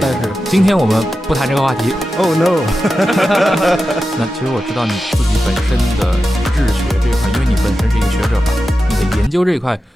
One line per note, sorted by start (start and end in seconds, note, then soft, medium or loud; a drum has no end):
0.00 0.20 G#1 loud
0.00 1.53 G#3 medium
0.00 1.53 A#3 medium
0.00 1.54 B3 medium
0.00 0.07 D#4 loud
0.00 0.10 G#4 medium
0.00 open hi-hat loud
0.00 riser medium
0.13 0.21 G#4 medium
0.13 0.16 D#5 medium
0.13 closed hi-hat soft
0.13 high conga medium
0.24 0.29 D#4 medium
0.24 0.32 B4 medium
0.24 0.32 D#5 medium
0.24 kick loud
0.24 closed hi-hat medium
0.35 0.38 D#4 medium
0.35 0.43 G#4 medium
0.35 closed hi-hat soft
0.35 high conga medium
0.46 0.65 G#1 loud
0.46 0.54 G#4 medium
0.46 0.49 A#4 medium
0.46 open hi-hat loud
0.57 0.62 F#4 loud
0.57 closed hi-hat soft
0.68 0.71 D#4 loud
0.68 0.76 B4 medium
0.68 0.76 D#5 loud
0.68 kick loud
0.68 closed hi-hat medium
0.68 high conga medium
0.79 0.84 D#4 medium
0.79 0.87 G#4 medium
0.79 closed hi-hat soft
0.90 0.96 D#4 loud
0.90 0.99 G#4 medium
0.90 open hi-hat loud
0.90 high conga medium
1.02 1.10 G#4 medium
1.02 1.05 D#5 medium
1.02 closed hi-hat soft
1.13 1.18 D#4 loud
1.13 1.21 B4 medium
1.13 1.21 D#5 medium
1.13 kick loud
1.13 closed hi-hat medium
1.24 1.27 D#4 medium
1.24 1.32 G#4 medium
1.24 closed hi-hat soft
1.35 1.54 G#1 loud
1.35 1.43 G#4 medium
1.35 1.38 A#4 medium
1.35 open hi-hat loud
1.46 1.51 F#4 loud
1.46 closed hi-hat soft
1.57 4.21 D#3 medium
1.57 1.60 D#4 loud
1.57 4.21 D#4 medium
1.57 4.21 F4 medium
1.57 4.21 F#4 medium
1.57 4.21 A#4 medium
1.57 1.65 A#4 medium
1.57 1.65 D#5 loud
1.57 kick loud
1.57 closed hi-hat loud
1.68 1.73 D#4 medium
1.68 1.76 G#4 medium
1.68 closed hi-hat soft
1.79 1.98 D#2 loud
1.79 1.84 D#4 loud
1.79 1.87 G#4 medium
1.79 kick loud
1.79 open hi-hat loud
1.90 1.99 G#4 medium
1.90 1.94 D#5 medium
1.90 closed hi-hat soft
1.90 high conga medium
2.01 2.05 D#4 loud
2.01 2.10 A#4 medium
2.01 2.10 D#5 medium
2.01 kick loud
2.01 closed hi-hat medium
2.13 2.18 D#4 medium
2.13 2.21 G#4 medium
2.13 closed hi-hat soft
2.13 high conga medium
2.24 2.43 D#2 loud
2.24 2.29 D#4 loud
2.24 2.32 G#4 medium
2.24 kick loud
2.24 open hi-hat loud
2.35 2.43 G#4 medium
2.35 2.38 D#5 medium
2.35 closed hi-hat soft
2.46 2.49 D#4 loud
2.46 2.54 A#4 medium
2.46 2.54 D#5 loud
2.46 kick loud
2.46 closed hi-hat loud
2.57 2.62 D#4 medium
2.57 2.65 G#4 medium
2.57 closed hi-hat soft
2.57 high conga medium
2.68 2.87 D#2 loud
2.68 2.73 D#4 loud
2.68 2.76 G#4 medium
2.68 kick loud
2.68 open hi-hat loud
2.79 2.87 G#4 medium
2.79 2.82 D#5 medium
2.79 closed hi-hat soft
2.90 2.94 D#4 loud
2.90 2.99 A#4 medium
2.90 2.99 D#5 medium
2.90 kick loud
2.90 closed hi-hat loud
3.01 3.07 D#4 medium
3.01 3.10 G#4 medium
3.01 closed hi-hat soft
3.13 3.32 D#2 loud
3.13 3.18 D#4 loud
3.13 3.21 G#4 medium
3.13 kick loud
3.13 open hi-hat loud
3.13 high conga medium
3.24 3.32 G#4 medium
3.24 3.27 D#5 medium
3.24 closed hi-hat soft
3.35 3.38 D#4 loud
3.35 3.43 A#4 medium
3.35 3.43 D#5 loud
3.35 kick loud
3.35 closed hi-hat loud
3.46 3.51 D#4 medium
3.46 3.54 G#4 medium
3.46 kick medium
3.46 closed hi-hat soft
3.57 3.76 D#2 loud
3.57 3.60 D#4 loud
3.57 3.65 A#4 medium
3.57 3.65 D#5 loud
3.57 kick loud
3.57 open hi-hat loud
3.68 3.73 D#4 medium
3.68 3.76 G#4 medium
3.68 kick loud
3.68 closed hi-hat soft
3.68 high conga medium
3.79 3.82 D#4 loud
3.79 3.87 A#4 medium
3.79 3.87 D#5 loud
3.79 kick loud
3.79 closed hi-hat loud
3.90 3.96 D#4 medium
3.90 3.99 G#4 medium
3.90 kick medium
3.90 closed hi-hat soft
3.90 high conga medium
4.02 4.20 D#2 loud
4.02 4.05 D#4 loud
4.02 4.10 A#4 medium
4.02 4.10 D#5 loud
4.02 kick loud
4.02 open hi-hat loud
4.13 4.18 D#4 medium
4.13 4.21 G#4 medium
4.13 kick medium
4.13 closed hi-hat soft
4.24 4.27 D#4 loud
4.24 reverse cymbal medium
4.35 4.40 D#4 medium
4.46 4.49 D#4 loud
4.57 4.62 D#4 medium
4.68 4.71 D#4 loud
4.79 4.85 D#4 medium
4.90 4.94 D#4 loud
4.90 snare medium
5.02 5.07 D#4 medium
5.13 8.65 F3 medium
5.13 9.27 A#3 medium
5.13 8.65 C#4 medium
5.13 5.18 D#4 medium
5.13 5.21 A#4 medium
5.13 5.21 C#5 loud
5.13 kick loud
5.13 closed hi-hat loud
5.13 crash loud
5.13 downlifter medium
5.24 5.32 F4 medium
5.24 5.29 D#5 medium
5.24 closed hi-hat soft
5.35 5.54 A#1 loud
5.35 5.43 F4 medium
5.35 5.43 A#4 medium
5.35 open hi-hat loud
5.35 ride medium
5.46 5.51 A#3 medium
5.46 5.54 F4 medium
5.46 closed hi-hat soft
5.46 high conga medium
5.57 5.62 D#4 medium
5.57 5.65 A#4 medium
5.57 5.65 C#5 medium
5.57 kick loud
5.57 clap loud
5.57 closed hi-hat loud
5.68 5.76 F4 medium
5.68 5.73 D#5 loud
5.68 closed hi-hat soft
5.68 high conga medium
5.79 5.98 A#1 loud
5.79 5.82 D#4 medium
5.79 5.87 F4 medium
5.79 open hi-hat loud
5.79 ride medium
5.90 5.96 C#4 loud
5.90 closed hi-hat soft
6.02 6.09 F4 medium
6.02 6.10 F4 medium
6.02 kick loud
6.02 closed hi-hat loud
6.13 6.16 A#3 medium
6.13 6.21 F4 medium
6.13 closed hi-hat soft
6.13 high conga medium
6.24 6.43 A#1 loud
6.24 6.32 A#4 medium
6.24 6.32 C#5 medium
6.24 open hi-hat loud
6.24 ride medium
6.35 6.40 A#3 medium
6.35 6.43 F4 medium
6.35 closed hi-hat soft
6.46 6.51 D#4 medium
6.46 6.54 G#4 medium
6.46 6.54 B4 medium
6.46 kick loud
6.46 clap loud
6.46 closed hi-hat loud
6.57 6.65 F4 medium
6.57 6.62 D#5 loud
6.57 closed hi-hat soft
6.68 6.87 A#1 loud
6.68 6.76 C#4 medium
6.68 6.71 D#4 medium
6.68 6.76 A#4 medium
6.68 open hi-hat loud
6.68 ride medium
6.68 high conga medium
6.79 6.84 C#4 loud
6.79 6.87 F4 medium
6.79 closed hi-hat soft
6.90 6.98 F4 medium
6.90 6.99 C#5 medium
6.90 6.99 F5 loud
6.90 kick loud
6.90 closed hi-hat loud
7.02 7.05 A#3 medium
7.02 7.10 A#4 medium
7.02 closed hi-hat soft
7.13 7.32 A#1 loud
7.13 7.20 A#4 medium
7.13 7.21 A#4 medium
7.13 open hi-hat loud
7.13 ride medium
7.24 7.29 A#4 medium
7.24 7.32 A#4 medium
7.24 closed hi-hat soft
7.24 high conga medium
7.35 7.40 D#4 medium
7.35 7.43 C#5 medium
7.35 7.43 F5 medium
7.35 kick loud
7.35 clap loud
7.35 closed hi-hat loud
7.46 7.54 A#4 medium
7.46 7.51 D#5 loud
7.46 closed hi-hat soft
7.46 high conga medium
7.57 7.76 A#1 loud
7.57 7.60 D#4 medium
7.57 7.65 A#4 medium
7.57 open hi-hat loud
7.57 ride medium
7.68 7.73 C#4 loud
7.68 closed hi-hat soft
7.79 7.87 F4 medium
7.79 7.88 A#4 medium
7.79 kick loud
7.79 closed hi-hat medium
7.79 high conga medium
7.90 7.98 C#4 medium
7.90 7.99 A#4 medium
7.90 closed hi-hat soft
8.02 8.20 A#1 loud
8.02 8.09 A#4 medium
8.02 8.10 C#5 medium
8.02 8.10 F5 medium
8.02 open hi-hat loud
8.02 ride medium
8.02 high conga medium
8.13 8.20 D#4 medium
8.13 8.21 A#4 medium
8.13 closed hi-hat soft
8.24 8.29 D#4 medium
8.24 8.32 A#4 medium
8.24 8.32 D#5 medium
8.24 kick loud
8.24 clap loud
8.24 closed hi-hat loud
8.35 8.43 A#4 medium
8.35 8.40 D#5 loud
8.35 closed hi-hat soft
8.46 8.65 A#1 loud
8.46 8.54 D#4 medium
8.46 8.54 A#4 medium
8.46 8.54 C#5 medium
8.46 open hi-hat loud
8.46 ride medium
8.57 8.62 C#4 loud
8.57 8.65 A#4 medium
8.57 closed hi-hat soft
8.68 9.27 F#3 medium
8.68 9.27 G#3 medium
8.68 8.73 D#4 medium
8.68 8.76 A#4 medium
8.68 8.76 C#5 loud
8.68 kick loud
8.68 closed hi-hat medium
8.79 8.88 F#4 medium
8.79 8.84 D#5 medium
8.79 closed hi-hat soft
8.90 9.09 F#1 loud
8.90 8.99 F#4 medium
8.90 8.98 A#4 medium
8.90 open hi-hat loud
8.90 ride medium
9.02 9.07 A#3 medium
9.02 9.10 F#4 medium
9.02 closed hi-hat soft
9.02 high conga medium
9.13 9.18 D#4 medium
9.13 9.21 A#4 medium
9.13 9.21 C#5 medium
9.13 kick loud
9.13 clap loud
9.13 closed hi-hat medium